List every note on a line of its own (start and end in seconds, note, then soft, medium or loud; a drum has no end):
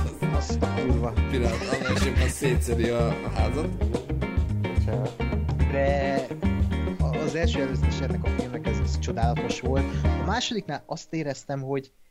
0.07 muted fingered electric bass stroke medium
0.07 muted clean electric guitar stroke soft
0.07 closed hi-hat medium
0.21 0.32 D#3 loud
0.21 0.30 F#3 medium
0.21 0.31 G3 medium
0.21 0.34 G3 medium
0.21 0.31 A#3 loud
0.21 0.34 C#4 medium
0.21 0.31 F4 medium
0.21 0.35 F4 medium
0.21 0.31 A#4 loud
0.21 0.35 A#4 medium
0.33 0.43 C#3 medium
0.33 0.43 G3 medium
0.33 0.43 A#3 medium
0.33 0.43 G4 loud
0.33 muted clean electric guitar stroke soft
0.33 kick medium
0.33 closed hi-hat medium
0.50 0.60 D#2 medium
0.50 0.57 A#3 medium
0.50 muted clean electric guitar stroke medium
0.50 snare soft
0.61 0.75 G2 loud
0.61 0.83 G3 loud
0.61 0.84 A#3 loud
0.61 0.84 F4 loud
0.61 0.84 A#4 loud
0.61 muted clean electric guitar stroke soft
0.61 snare loud
0.61 closed hi-hat medium
0.77 0.87 G3 medium
0.77 0.85 A#3 medium
0.77 0.88 C#4 medium
0.77 0.88 F4 medium
0.77 0.89 A#4 medium
0.77 closed hi-hat medium
0.89 1.03 D2 loud
0.89 0.99 C#4 medium
0.89 muted clean electric guitar stroke medium
0.89 kick medium
0.89 snare soft
0.89 open hi-hat medium
1.04 muted clean electric guitar stroke soft
1.17 1.55 D#2 medium
1.17 1.43 G3 medium
1.17 1.43 C#4 medium
1.17 1.43 F4 medium
1.17 1.43 A#4 loud
1.17 kick loud
1.17 closed hi-hat medium
1.33 muted clean electric guitar stroke soft
1.44 1.54 F#3 medium
1.44 kick loud
1.44 closed hi-hat medium
1.60 1.68 G3 medium
1.60 muted clean electric guitar stroke soft
1.60 snare soft
1.72 muted fingered electric bass stroke soft
1.72 muted clean electric guitar stroke soft
1.72 snare loud
1.72 closed hi-hat loud
1.89 1.99 G2 medium
1.89 1.97 D#3 medium
1.89 muted clean electric guitar stroke medium
2.00 2.20 G3 medium
2.00 2.10 G3 medium
2.00 2.18 C#4 medium
2.00 2.17 F4 medium
2.00 2.16 A#4 medium
2.00 kick medium
2.00 closed hi-hat medium
2.16 2.27 D#2 medium
2.16 muted clean electric guitar stroke soft
2.16 kick loud
2.29 muted clean electric guitar stroke soft
2.29 closed hi-hat medium
2.44 2.55 D#3 medium
2.44 2.52 F#3 medium
2.44 2.54 G3 medium
2.44 2.55 C#4 medium
2.44 2.55 F4 medium
2.44 2.56 A#4 medium
2.44 closed hi-hat soft
2.55 muted clean electric guitar stroke soft
2.55 kick loud
2.55 closed hi-hat medium
2.71 2.82 D#2 medium
2.71 2.79 A#3 medium
2.71 muted clean electric guitar stroke medium
2.71 snare soft
2.83 muted clean electric guitar stroke soft
2.83 snare loud
2.83 closed hi-hat medium
2.99 3.10 D#3 loud
2.99 3.07 A#3 medium
2.99 kick medium
2.99 closed hi-hat medium
3.10 3.26 G3 medium
3.10 3.20 C#4 medium
3.10 3.26 C#4 medium
3.10 3.25 F4 medium
3.10 3.25 A#4 medium
3.10 snare soft
3.10 open hi-hat medium
3.26 3.37 G1 loud
3.26 muted clean electric guitar stroke soft
3.37 3.77 G#1 loud
3.37 3.64 F#3 medium
3.37 3.64 C4 medium
3.37 3.65 F4 medium
3.37 3.65 A#4 medium
3.37 kick loud
3.37 closed hi-hat medium
3.53 muted clean electric guitar stroke soft
3.65 3.74 F#3 medium
3.65 closed hi-hat medium
3.81 3.89 G#3 medium
3.81 muted clean electric guitar stroke medium
3.81 kick medium
3.81 snare soft
3.94 muted clean electric guitar stroke soft
3.94 muted fingered electric bass stroke soft
3.94 snare loud
3.94 closed hi-hat loud
4.09 4.20 C2 medium
4.09 4.17 D#3 medium
4.09 muted clean electric guitar stroke soft
4.21 4.41 F#3 medium
4.21 4.31 G#3 medium
4.21 4.37 C4 medium
4.21 4.36 F4 medium
4.21 4.35 A#4 medium
4.21 closed hi-hat medium
4.36 4.48 G#1 medium
4.36 muted clean electric guitar stroke soft
4.36 kick loud
4.36 snare soft
4.49 4.63 G#2 loud
4.49 muted clean electric guitar stroke soft
4.49 closed hi-hat medium
4.64 4.72 F#3 medium
4.64 4.77 F#3 medium
4.64 4.77 C4 medium
4.64 4.77 F4 medium
4.64 4.77 A#4 medium
4.64 closed hi-hat soft
4.75 4.91 G#2 loud
4.75 muted clean electric guitar stroke soft
4.75 kick loud
4.75 closed hi-hat medium
4.92 5.03 C3 loud
4.92 5.00 A#3 medium
4.92 muted clean electric guitar stroke soft
4.92 snare soft
5.05 muted clean electric guitar stroke soft
5.05 snare medium
5.20 5.31 C2 loud
5.20 5.33 F#3 medium
5.20 5.27 A#3 medium
5.20 5.33 C4 medium
5.20 5.33 F4 medium
5.20 5.33 A#4 medium
5.32 5.46 D#2 medium
5.32 5.42 G#3 medium
5.32 muted clean electric guitar stroke soft
5.32 mid tom medium
5.48 5.59 D2 medium
5.48 muted clean electric guitar stroke soft
5.48 floor tom loud
5.59 5.98 D#2 loud
5.59 5.81 G3 medium
5.59 5.82 C#4 medium
5.59 5.82 F4 medium
5.59 5.82 A#4 medium
5.59 kick loud
5.59 closed hi-hat medium
5.76 muted clean electric guitar stroke soft
5.88 5.97 F#3 medium
5.88 muted clean electric guitar stroke soft
5.88 kick medium
5.88 closed hi-hat medium
6.02 6.10 G3 medium
6.02 6.16 F4 medium
6.02 6.16 A#4 medium
6.02 snare soft
6.06 6.15 G3 soft
6.06 6.15 C#4 soft
6.16 muted clean electric guitar stroke soft
6.16 snare loud
6.16 closed hi-hat medium
6.31 6.38 D#3 medium
6.31 muted clean electric guitar stroke soft
6.43 6.68 G2 loud
6.43 6.52 G3 medium
6.43 6.63 G3 medium
6.43 6.60 C#4 medium
6.43 6.60 F4 loud
6.43 6.58 A#4 medium
6.43 kick medium
6.43 closed hi-hat medium
6.60 muted clean electric guitar stroke soft
6.60 kick loud
6.60 snare soft
6.71 6.85 D#2 loud
6.71 6.91 G3 medium
6.71 6.91 C#4 medium
6.71 6.91 F4 medium
6.71 6.91 A#4 loud
6.71 closed hi-hat medium
6.87 6.94 F#3 medium
6.87 closed hi-hat soft
6.99 7.13 D#3 loud
6.99 muted clean electric guitar stroke soft
6.99 kick medium
6.99 closed hi-hat medium
7.13 7.28 G3 medium
7.13 7.22 A#3 medium
7.13 7.27 C#4 medium
7.13 7.27 F4 medium
7.13 7.27 C5 medium
7.13 snare soft
7.27 muted clean electric guitar stroke soft
7.27 muted fingered electric bass stroke soft
7.27 snare loud
7.27 closed hi-hat medium
7.42 7.54 D#2 medium
7.42 7.50 A#3 medium
7.42 muted clean electric guitar stroke medium
7.42 kick medium
7.42 closed hi-hat medium
7.54 7.74 G3 medium
7.54 7.71 C#4 loud
7.54 7.65 C#4 medium
7.54 7.70 F4 loud
7.54 7.69 A#4 loud
7.54 snare soft
7.54 open hi-hat medium
7.70 7.83 D2 loud
7.70 muted clean electric guitar stroke medium
7.82 8.21 D#2 loud
7.82 8.03 G3 medium
7.82 8.04 C#4 medium
7.82 8.04 F4 medium
7.82 8.04 A#4 medium
7.82 kick loud
7.82 closed hi-hat medium
7.98 muted clean electric guitar stroke soft
8.10 8.19 F#3 medium
8.10 muted clean electric guitar stroke soft
8.10 closed hi-hat medium
8.26 8.33 G3 medium
8.26 8.38 G3 soft
8.26 8.38 C#4 soft
8.26 8.38 F4 medium
8.26 8.38 A#4 medium
8.26 kick medium
8.26 snare soft
8.38 muted clean electric guitar stroke soft
8.38 snare loud
8.38 closed hi-hat loud
8.54 8.61 D#3 medium
8.54 muted clean electric guitar stroke soft
8.65 8.94 C#2 medium
8.65 8.85 G3 medium
8.65 8.76 G3 medium
8.65 8.82 C#4 medium
8.65 8.81 F4 medium
8.65 8.81 A#4 loud
8.65 closed hi-hat medium
8.82 muted clean electric guitar stroke medium
8.82 kick loud
8.82 snare soft
8.94 9.08 D#2 medium
8.94 muted clean electric guitar stroke soft
8.94 closed hi-hat medium
9.08 9.17 F#3 medium
9.08 muted clean electric guitar stroke soft
9.22 9.36 D#3 loud
9.22 muted clean electric guitar stroke soft
9.22 kick medium
9.22 closed hi-hat medium
9.37 9.48 G3 medium
9.37 9.45 A#3 medium
9.37 9.49 C#4 medium
9.37 9.49 F4 medium
9.37 9.49 A#4 medium
9.37 snare soft
9.49 muted clean electric guitar stroke soft
9.49 muted fingered electric bass stroke medium
9.49 snare loud
9.49 closed hi-hat medium
9.65 9.76 D#2 medium
9.65 9.73 A#3 medium
9.65 muted clean electric guitar stroke soft
9.65 closed hi-hat medium
9.77 9.96 G3 medium
9.77 9.92 C#4 loud
9.77 9.87 C#4 medium
9.77 9.92 F4 loud
9.77 9.90 A#4 loud
9.77 kick medium
9.77 snare soft
9.77 open hi-hat medium
9.92 10.04 D2 medium
9.92 muted clean electric guitar stroke medium
10.04 10.31 D#2 medium
10.04 10.22 G3 medium
10.04 10.24 G3 loud
10.04 10.24 A#3 medium
10.04 10.23 C#4 medium
10.04 10.21 D#4 medium
10.04 10.23 F4 medium
10.04 10.25 F4 loud
10.04 10.24 A#4 loud
10.04 10.23 A#4 medium
10.04 kick loud
10.04 crash medium